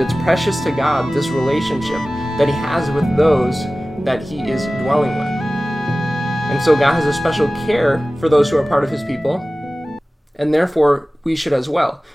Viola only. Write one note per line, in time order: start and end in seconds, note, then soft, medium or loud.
0.00 0.13 B3 medium
0.11 0.84 E4 medium
0.84 1.09 E4 medium
1.09 1.80 E4 medium
1.84 2.08 D4 medium
2.06 2.82 E4 medium
2.80 3.05 B3 medium
3.03 3.98 A3 medium
4.39 4.47 A3 medium
4.45 4.93 G#3 medium
4.91 5.38 A3 medium
5.37 8.36 B3 medium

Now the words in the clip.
It's precious to God, this relationship that He has with those that He is dwelling with. And so God has a special care for those who are part of His people, and therefore we should as well.